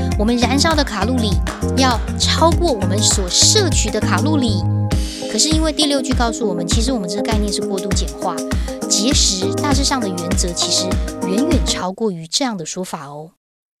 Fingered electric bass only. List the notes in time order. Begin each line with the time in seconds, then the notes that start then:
Already playing: F2
0.42 F2
1.02 F2
1.62 F2
2.08 F2
2.22 F2
2.82 G#2
3.42 G#2
4.02 G#2
4.48 G#2
4.62 G#2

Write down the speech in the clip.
我们燃烧的卡路里要超过我们所摄取的卡路里。可是因为第六句告诉我们，其实我们这个概念是过度简化，节食大致上的原则其实远远超过于这样的说法哦。